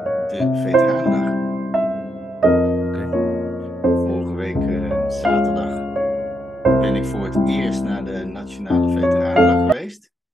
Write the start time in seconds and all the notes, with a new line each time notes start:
Already playing: A#2 F#3 A#3 C#4 A#4 C#5 D#5 F5 F#5
0.06 C#5
0.39 C3
0.73 E4 C5
1.06 G3 C4 E4
1.74 E5
2.43 F2 A#4 D#5
3.13 A#3 C#4 F4 C#5
3.84 F2 A4 C5
4.55 C#2
4.91 C#5
5.25 G#3 C#4 F4 F5
5.96 C#5
6.65 C2 E4 C5
7.35 G3 C4 E4
8.70 F2
9.03 C#5
9.36 F2 A4 F5